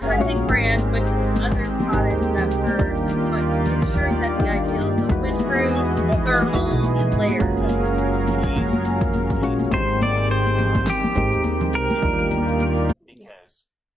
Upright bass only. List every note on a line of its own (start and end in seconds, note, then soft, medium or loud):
0.00 0.20 F#1 medium
0.20 0.43 A#1 medium
0.49 1.59 G#1 medium
1.93 2.06 G#1 medium
2.10 2.51 D#2 medium
2.51 2.63 C2 medium
2.79 3.90 D#2 medium
3.95 4.81 D#2 medium
4.81 5.04 G2 medium
5.10 6.21 E2 medium
6.54 6.67 E2 medium
6.71 7.14 B1 medium
7.12 7.25 G#2 medium
7.40 8.51 F#1 medium
8.57 9.43 F#1 medium
9.43 9.66 A#1 medium
9.72 10.82 G#1 medium
11.16 11.29 G#1 medium
11.33 11.75 D#2 medium
11.75 11.87 C2 medium
12.03 12.93 D#2 medium